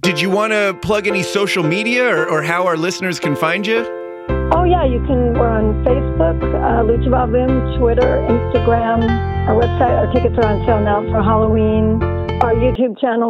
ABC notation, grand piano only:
X:1
M:4/4
L:1/16
Q:1/4=113
K:F
V:1 name="Grand piano"
[FAc]6 z2 [FAc]4 [FAc]4 | [FAc]6 z2 [FAc]4 [FAc]4 | [C,EGc]6 z2 [EGc]4 [EGc]4 | [C,EGc]6 z2 [EGc]4 [EGc]2 [FAc]2 |
[FAc]6 z4 [FAc]4- [FAc] z | [FAc]6 z4 [FAd]4- [FAd] z |]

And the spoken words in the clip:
Did you want to plug any social media or, or how our listeners can find you? Oh yeah, you can. We're on Facebook, uh, Lucha Vavoom, Twitter, Instagram. Our website. Our tickets are on sale now for Halloween. Our YouTube channel.